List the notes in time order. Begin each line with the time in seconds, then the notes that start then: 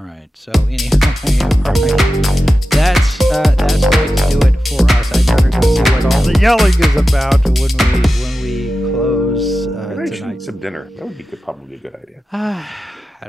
0.54 G1 G3 D4 A#4, kick, closed hi-hat, shaker
0.78 open hi-hat, shaker
0.92 G1, closed hi-hat, shaker
1.02 kick, clap, closed hi-hat, shaker
1.16 open hi-hat, shaker
1.27 G1, open hi-hat, shaker
1.40 G1, closed hi-hat, shaker
1.51 kick, closed hi-hat, shaker
1.65 G1, shaker
1.75 A#4, kick, open hi-hat, shaker
1.89 closed hi-hat, shaker
1.99 G1 G4, kick, clap, closed hi-hat, shaker
2.13 G4, shaker
2.24 open hi-hat, shaker
2.37 closed hi-hat, shaker
2.48 kick, closed hi-hat, shaker
2.62 shaker
2.72 G1, clap, open hi-hat, shaker
2.86 closed hi-hat, shaker
2.96 kick, clap, closed hi-hat, shaker
3.10 shaker
3.20 C5, kick, open hi-hat, shaker
3.34 C5, closed hi-hat, shaker
3.45 kick, closed hi-hat, shaker
3.58 G1, shaker
3.69 open hi-hat, shaker
3.82 C5, closed hi-hat, shaker
3.93 G1 A#4, kick, clap, closed hi-hat, shaker
4.07 A#4, shaker
4.17 open hi-hat, shaker
4.31 closed hi-hat, shaker
4.41 A#1 A#3 F4 D5, kick, closed hi-hat, shaker
4.65 open hi-hat, shaker
4.79 A#1, closed hi-hat, shaker
4.89 kick, clap, closed hi-hat, shaker
5.03 open hi-hat, shaker
5.14 A#1, open hi-hat, shaker
5.27 A#1, closed hi-hat, shaker
5.38 kick, closed hi-hat, shaker
5.52 A#1, shaker
5.62 A#4, kick, open hi-hat, shaker
5.76 closed hi-hat, shaker
5.86 A#1 G4, kick, clap, closed hi-hat, shaker
6.00 G4, shaker
6.11 open hi-hat, shaker
6.24 closed hi-hat, shaker
6.35 kick, closed hi-hat, shaker
6.49 shaker
6.59 A#1, clap, open hi-hat, shaker
6.73 closed hi-hat, shaker
6.83 kick, clap, closed hi-hat, shaker
6.97 A#1, shaker
7.07 kick, open hi-hat, shaker
7.21 closed hi-hat, shaker
7.32 kick, closed hi-hat, shaker
7.45 A#1, shaker
7.56 open hi-hat, shaker
7.69 closed hi-hat, shaker
7.80 D2, kick, clap, closed hi-hat, shaker
7.94 A#1, shaker
8.04 G1 G3 D4 A#4, kick, crash